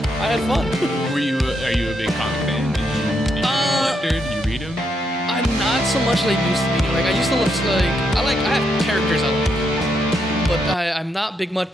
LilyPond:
<<
  \new Staff \with { instrumentName = "Lead electric guitar" } { \time 4/4 \key d \minor \tempo 4 = 89 r8 a'4 c''4. d''8 d''8 | c''8 d''2 r4. | r8 e''4. e''4 c''8 c''8 | a'8 g'8 a'4. r4. | }
  \new Staff \with { instrumentName = "Distorted electric guitar" } { \time 4/4 \key d \minor <d a d'>8 <d a>8 <c' g' c''>8 r4. <d a d'>8 <d a>8 | <d a d'>8 <d a>8 <c' g' c''>8 r4. <f c' f'>4 | <c g c'>8 <c g c'>8 <c g c'>8 <c g c'>8 <c g c'>8 <c g c'>8 <c g c'>8 <c g c'>8 | <d a d'>8 <d a d'>8 <d a d'>8 <d a d'>8 <d a d'>8 <d a d'>8 <d a d'>8 <d a d'>8 | }
  \new Staff \with { instrumentName = "Distorted electric guitar" } { \time 4/4 \key d \minor <d a d'>8 <d a>8 <c' g' c''>8 r4. <d a d'>8 <d a>8 | <d a d'>8 <d a>8 <c' g' c''>8 r4. <f c' f'>4 | <c g c'>8 <c g c'>8 <c g c'>8 <c g c'>8 <c g c'>8 <c g c'>8 <c g c'>8 <c g c'>8 | <d a d'>8 <d a d'>8 <d a d'>8 <d a d'>8 <d a d'>8 <d a d'>8 <d a d'>8 <d a d'>8 | }
  \new Staff \with { instrumentName = "Distorted electric guitar" } { \clef bass \time 4/4 \key d \minor r1 | r1 | <c g c'>4. <c g c'>2~ <c g c'>8 | <d a d'>4. <d a d'>2~ <d a d'>8 | }
  \new Staff \with { instrumentName = "Picked electric bass" } { \clef bass \time 4/4 \key d \minor d,8 d,8 c8 r4. d,8 d,8 | d,8 d,8 c8 r2 r8 | c,8 c,8 c,4 c,8 c,8 c,8 c,8 | d,8 d,8 d,4 d,8 d,8 d,8 d,8 | }
  \new DrumStaff \with { instrumentName = "Drums" } \drummode { \time 4/4 <hho bd>8. bd16 <hho sn>4 <hho bd>8 bd8 <hho sn>4 | <hho bd>16 sn8 bd16 <hho sn>4 <hho bd>8 bd8 r4 | <cymc bd>4 <cymc sn>4 <cymc bd>8 sn8 <cymc sn>8 bd8 | <cymc bd>4 <cymc sn>4 <cymc bd>8 sn8 <cymc sn>8 bd8 | }
>>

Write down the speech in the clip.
I had fun." Were you? A, are you a big comic fan? Did you? Are you Uh, collector? Do you read them? I'm not so much as I used to be. You know, like I used to love like I like I have characters I like, but I, I'm not big much.